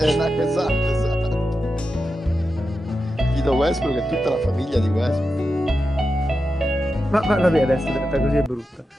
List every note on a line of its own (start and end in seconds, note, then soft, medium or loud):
0.00 0.64 B1 loud
0.00 0.69 E2 medium
0.00 0.65 G#3 medium
0.00 0.68 E4 medium
0.06 0.65 E3 medium
0.06 0.36 D4 medium
0.06 0.68 G#4 medium
0.38 0.65 D4 medium
0.68 1.89 A1 medium
0.68 2.86 A2 medium
0.68 1.30 E3 medium
0.68 1.00 A3 medium
0.68 1.62 C#4 soft
0.68 3.16 F#4 medium
0.68 2.53 C#5 medium
1.01 2.25 A3 soft
1.31 3.15 E3 medium
1.63 1.78 B3 soft
1.78 3.19 C#4 soft
1.93 2.08 E2 medium
1.93 2.56 E2 medium
2.26 3.15 E2 medium
2.56 2.87 G#2 medium
2.88 3.19 A2 medium
3.19 4.40 B1 loud
3.19 3.81 B2 medium
3.19 5.67 D3 medium
3.19 5.67 A3 medium
3.19 5.67 B3 medium
3.19 5.66 F#4 medium
3.19 3.49 E5 medium
3.51 4.75 A3 soft
3.51 3.81 F#5 medium
3.81 5.05 D3 medium
3.81 4.12 E5 medium
4.13 5.06 D4 soft
4.13 4.43 B4 medium
4.44 4.59 F#2 medium
4.44 5.65 F#2 medium
4.75 5.65 F#2 medium
4.75 5.65 A3 medium
5.07 5.69 D3 medium
5.07 5.65 D4 medium
5.39 5.65 F#4 medium
5.68 6.89 C#2 loud
5.68 6.31 C#3 medium
5.68 8.46 E3 medium
5.68 8.16 G#3 medium
5.68 8.16 C#4 medium
5.68 8.16 G#4 medium
5.68 5.98 E5 medium
5.99 7.25 G#3 soft
5.99 6.29 F#5 medium
6.29 7.55 E3 medium
6.29 6.60 E5 medium
6.61 7.56 C#4 medium
6.61 6.92 C#5 medium
6.93 7.08 G#1 medium
6.93 8.15 G#2 medium
7.23 8.14 G#1 loud
7.23 8.15 G#3 medium
7.23 7.39 F#5 medium
7.39 7.55 E5 medium
7.55 8.14 E3 medium
7.55 8.46 C#4 medium
7.55 7.72 F#5 medium
7.72 7.86 E5 medium
7.87 8.46 E4 medium
7.87 8.46 E5 loud
8.15 8.46 A1 medium
8.15 8.46 A2 medium
8.15 8.46 B3 medium
8.15 8.46 E4 medium
8.15 8.46 A4 medium